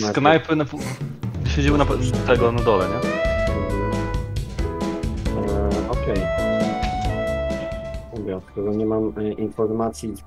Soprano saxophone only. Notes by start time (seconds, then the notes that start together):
2.38 C#5
2.60 D5
3.04 E5
3.48 C#5
3.70 B4
5.95 C#5
6.11 D#5
6.19 E5
6.63 F#5
7.09 E5